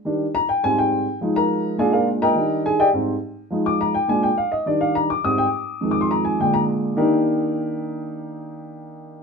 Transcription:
<<
  \new Staff \with { instrumentName = "Upright piano" } { \time 4/4 \key ees \major \tempo 4 = 208 r4 bes''8 g''8 aes''8 g''4. | r8 <bes' bes''>4. <aes' d'' f'' aes''>8 <f' bes' d'' f''>8 r8 <bes' ees'' g'' bes''>8~ | <bes' ees'' g'' bes''>4 <aes' aes''>8 <g' d'' ees'' g''>8 r2 | r8 d'''8 bes''8 g''8 aes''8 g''8 f''8 ees''8 |
d''8 f''8 bes''8 d'''8 ees'''8 g''8 r4 | \tuplet 3/2 { r8 d'''8 c'''8 } bes''8 aes''8 g''8 bes''8 r4 | <ees bes d' ees' g' bes'>1~ | <ees bes d' ees' g' bes'>1 | }
  \new Staff \with { instrumentName = "Upright piano" } { \clef bass \time 4/4 \key ees \major <ees g d'>8 r4. <aes, g c'>4. r8 | <f aes ees'>2 <bes, aes d'>2 | <ees g d'>4. r8 <aes, g c'>8 r4. | <f aes ees'>4. r8 <bes, aes d'>8 r4. |
<ees g d'>4. r8 <aes, g c'>8 r4. | <f, ees aes>2 <bes, d aes>2 | r1 | r1 | }
>>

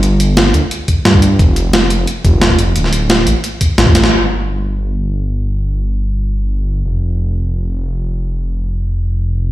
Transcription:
<<
  \new Staff \with { instrumentName = "Detuned saw bass" } { \clef bass \time 4/4 \key d \minor \tempo 4 = 176 g,,4. d,8 r4 g,4 | f,,2 r8 f,,4 f,,8 | d,,4. a,,8 r4 a,,8 a,,8 | g,,1~ |
g,,1 | f,,1~ | f,,1 | }
  \new DrumStaff \with { instrumentName = "Drums" } \drummode { \time 4/4 hh8 hh8 <hh sn>8 hh8 hh8 <hh bd>8 <hh sn>16 bd16 hh8 | <hh bd>8 hh8 <hh sn>8 hh8 hh8 <hh bd>8 <hh sn>16 bd16 hh8 | hh16 sn16 hh8 <hh sn>8 hh8 hh8 <hh bd>8 <hh sn>16 bd16 <hh sn>16 sn16 | r4 r4 r4 r4 |
r4 r4 r4 r4 | r4 r4 r4 r4 | r4 r4 r4 r4 | }
>>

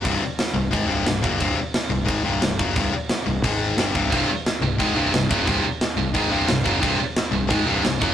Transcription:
<<
  \new Staff \with { instrumentName = "Distorted electric guitar" } { \clef bass \time 4/4 \key c \minor \tempo 4 = 177 <c, g, c>8 r4 <c, g,>8 <aes, ees aes>8 <c, g, c>8 <c, g,>8 <fis, des fis>8 | <c, g, c>8 r4 <c, g,>8 <aes, ees aes>8 <c, g, c>8 <c, g,>8 <fis, des fis>8 | <c, g, c>8 r4 <c, g,>8 <aes, ees aes>4 <g, d g>8 <c, g, c>8 | <c, g, c>8 r4 <c, g,>8 <aes, ees aes>8 <c, g, c>8 <c, g,>8 <fis, des fis>8 |
<c, g, c>8 r4 <c, g,>8 <aes, ees aes>8 <c, g, c>8 <c, g,>8 <fis, des fis>8 | <c, g, c>8 r4 <c, g,>8 <aes, ees aes>8 <c, g, c>8 <c, g,>8 <fis, des fis>8 | }
  \new Staff \with { instrumentName = "Distorted electric guitar" } { \clef bass \time 4/4 \key c \minor r1 | r1 | r1 | <c, g, c>8 r4 <c, g,>8 <aes, ees aes>8 <c, g, c>8 <c, g,>8 <fis, des fis>8 |
<c, g, c>8 r4 <c, g,>8 <aes, ees aes>8 <c, g, c>8 <c, g,>8 <fis, des fis>8 | <c, g, c>8 r4 <c, g,>8 <aes, ees aes>8 <c, g, c>8 <c, g,>8 <fis, des fis>8 | }
  \new Staff \with { instrumentName = "Picked electric bass" } { \clef bass \time 4/4 \key c \minor c,,8 r4 c,,8 aes,,8 c,,8 c,,8 fis,,8 | c,,8 r4 c,,8 aes,,8 c,,8 c,,8 fis,,8 | c,,8 r4 c,,8 aes,,4 g,,8 c,,8 | c,,8 r4 c,,8 aes,,8 c,,8 c,,8 fis,,8 |
c,,8 r4 c,,8 aes,,8 c,,8 c,,8 fis,,8 | c,,8 r4 c,,8 aes,,8 c,,8 c,,8 fis,,8 | }
  \new DrumStaff \with { instrumentName = "Drums" } \drummode { \time 4/4 <cymc bd>4 <cymc sn>16 sn8. <cymc bd>4 <cymc sn>8 bd8 | <cymc bd>4 <cymc sn>4 <cymc bd>4 <cymc sn>8 bd8 | <cymc bd>4 <cymc sn>4 <cymc bd>4 <cymc sn>8 bd8 | <cymc bd>4 <cymc sn>4 <cymc bd>4 <cymc sn>8 bd8 |
<cymc bd>4 <cymc sn>4 <cymc bd>4 <cymc sn>8 bd8 | <cymc bd>4 <cymc sn>4 <cymc bd>4 <cymc sn>8 bd8 | }
>>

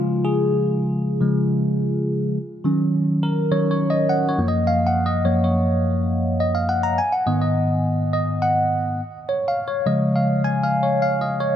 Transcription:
<<
  \new Staff \with { instrumentName = "Tine electric piano" } { \time 4/4 \key cis \mixolydian \tempo 4 = 104 \tuplet 3/2 { eis'8 gis'4~ } gis'8. r2 r16 | r4. ais'8 \tuplet 3/2 { cis''8 cis''8 dis''8 fis''8 cis''8 dis''8 } | \tuplet 3/2 { eis''8 fis''8 dis''8 cis''8 cis''8. r16 } r4 dis''16 eis''16 fis''16 ais''16 | gis''16 fis''16 dis''16 dis''8 r8. dis''8 fis''8 r4 |
\tuplet 3/2 { cis''8 eis''8 cis''8 } dis''8 eis''8 \tuplet 3/2 { gis''8 eis''8 cis''8 eis''8 dis''8 cis''8 } | }
  \new Staff \with { instrumentName = "Tine electric piano" } { \clef bass \time 4/4 \key cis \mixolydian <cis eis gis>8 r4. <cis eis gis>8 r4. | r8 <dis fis cis'>4. <dis fis cis'>8 r4 <fis, eis ais>8~ | <fis, eis ais>4 <fis, eis ais>8 r2 r8 | r8 <gis, dis b>8 r2. |
r4 <cis eis gis>4. r4. | }
>>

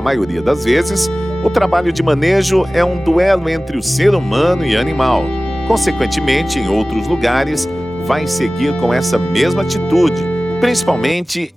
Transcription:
<<
  \new Staff \with { instrumentName = "Violin" } { \time 4/4 \key c \major \tempo 4 = 65 a'2 g'2 | g'1 | a'1 | }
  \new Staff \with { instrumentName = "Upright piano" } { \time 4/4 \key c \major \tuplet 3/2 { d,8 a8 f'8 a'8 d''8 a'8 c,8 c'8 g'8 c''8 e''8 c''8 } | c,16 g'16 e'16 c'16 g'16 e'16 g'16 c'16 g,16 g'16 e'16 c'16 g'16 e'16 g'16 c'16 | f,16 a'16 f'16 c'16 a'16 f'16 a'16 c'16 c16 a'16 f'16 c'16 a'16 f'16 a'16 c'16 | }
  \new Staff \with { instrumentName = "Cello" } { \clef bass \time 4/4 \key c \major f2 e2 | e1 | f1 | }
  \new Staff \with { instrumentName = "Double bass" } { \clef bass \time 4/4 \key c \major d,2 c,2 | c,1 | f,,1 | }
>>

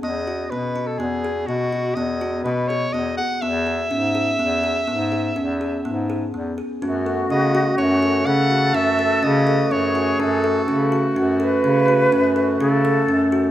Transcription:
<<
  \new Staff \with { instrumentName = "Soprano saxophone" } { \time 7/4 \key fis \dorian \tempo 4 = 124 dis''4 b'8. a'16 gis'4 fis'4 dis''4 b'8 cis''8 dis''8 fis''8 | e''1. r4 | r4 dis''4 cis''4 fis''4 e''4 dis''4 cis''4 | a'2 r1 r4 | }
  \new Staff \with { instrumentName = "Flute" } { \time 7/4 \key fis \dorian r1. r4 | r1. r4 | fis'2. a'2. gis'4~ | gis'4. r8 fis'8 b'2~ b'8 a'2 | }
  \new Staff \with { instrumentName = "Kalimba" } { \time 7/4 \key fis \dorian b8 fis'8 b8 fis'8 b8 gis'8 b8 fis'8 b8 fis'8 b8 gis'8 b8 gis'8 | b8 gis'8 cis'8 gis'8 b8 gis'8 b8 gis'8 cis'8 gis'8 b8 gis'8 b8 gis'8 | cis'8 a'8 cis'8 fis'8 cis'8 a'8 cis'8 fis'8 cis'8 a'8 cis'8 a'8 cis'8 fis'8 | cis'8 a'8 cis'8 fis'8 cis'8 a'8 cis'8 fis'8 cis'8 a'8 cis'8 a'8 cis'8 fis'8 | }
  \new Staff \with { instrumentName = "Woodwind section" } { \time 7/4 \key fis \dorian r1. r4 | r1. r4 | <e a fis'>1.~ <e a fis'>4~ | <e a fis'>1.~ <e a fis'>4 | }
  \new Staff \with { instrumentName = "Bass clarinet" } { \clef bass \time 7/4 \key fis \dorian e,4 b,4 e,4 b,4 e,4 b,4 e,8 r8 | e,4 gis,4 e,4 gis,4 e,4 gis,4 e,8 r8 | fis,4 cis4 fis,4 cis4 fis,4 cis4 fis,4 | fis,4 cis4 fis,4 cis4 fis,4 cis4 fis,4 | }
>>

